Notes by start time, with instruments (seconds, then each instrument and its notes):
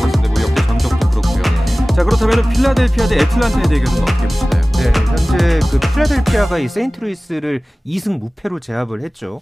Already playing: string section D#3 A#3 F4 G4
0.03 analog synth bass D#2, acid bass C4, closed hi-hat
0.14 acid bass C3, kick, closed hi-hat
0.25 closed hi-hat
0.36 analog synth bass D#2, acid bass F3, open hi-hat
0.47 analog synth bass D#2, closed hi-hat
0.58 acid bass F3, kick, clap, closed hi-hat
0.69 acid bass A#3, closed hi-hat
0.80 analog synth bass D#2, open hi-hat
0.91 analog synth bass D#2, acid bass C4, closed hi-hat
1.01 acid bass F3, string section C#4, kick, closed hi-hat
1.12 closed hi-hat
1.23 analog synth bass A#1, acid bass F3, open hi-hat
1.34 analog synth bass A#1, closed hi-hat
1.45 acid bass G#3, kick, clap, closed hi-hat
1.56 acid bass A#3, closed hi-hat
1.67 analog synth bass A#1, open hi-hat
1.78 analog synth bass A#1, acid bass C4, closed hi-hat
1.89 acid bass C3, kick, closed hi-hat
2.00 closed hi-hat
2.11 analog synth bass A#1, acid bass F3, kick, open hi-hat
2.22 analog synth bass A#1, closed hi-hat
2.33 acid bass F3, kick, clap, closed hi-hat
2.44 acid bass A#3, closed hi-hat
2.55 analog synth bass A#1, open hi-hat
2.66 analog synth bass A#1, acid bass C4, closed hi-hat
2.77 acid bass F3, string section F3 G#4 C5, kick, closed hi-hat
2.88 closed hi-hat
2.98 analog synth bass F1, acid bass F3, open hi-hat
3.09 analog synth bass F1, closed hi-hat
3.20 acid bass G#3, kick, clap, closed hi-hat
3.31 acid bass A#3, closed hi-hat
3.42 analog synth bass F1, open hi-hat
3.53 analog synth bass F1, acid bass C4, closed hi-hat
3.64 acid bass C3, kick, closed hi-hat
3.75 closed hi-hat
3.86 analog synth bass F1, acid bass F3, open hi-hat
3.97 analog synth bass F1, closed hi-hat
4.08 acid bass F3, kick, clap, closed hi-hat
4.19 acid bass A#3, closed hi-hat
4.30 analog synth bass F1, open hi-hat
4.41 analog synth bass F1, acid bass C4, closed hi-hat
4.52 string section C#3 C#4, acid bass F3, kick, closed hi-hat
4.63 closed hi-hat
4.74 analog synth bass C#2, acid bass F3, open hi-hat
4.85 analog synth bass C#2, closed hi-hat
4.96 acid bass G#3, kick, clap, closed hi-hat
5.06 acid bass A#3, closed hi-hat
5.17 analog synth bass C#2, open hi-hat
5.28 analog synth bass C#2, acid bass C4, closed hi-hat
5.39 acid bass C3, kick, closed hi-hat
5.50 clap, closed hi-hat
5.61 analog synth bass C#2, acid bass F3, kick, open hi-hat
5.72 analog synth bass C#2, closed hi-hat
5.83 acid bass F3, kick, clap, open hi-hat
5.94 acid bass A#3, closed hi-hat
6.05 analog synth bass C#2, open hi-hat
6.16 analog synth bass C#2, acid bass C4, closed hi-hat
6.27 analog synth bass F1, string section F3 F4 G#4 C5, acid bass F3, supersaw synth F5, kick, snare, open hi-hat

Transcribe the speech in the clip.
같습니다. 뭐 역대 전적도 그렇고요. 네. 자, 그렇다면 필라델피아 대 애틀란타의 대결은 어떻게 보시나요? 네, 현재 그 필라델피아가 이 세인트루이스를 2승 무패로 제압을 했죠.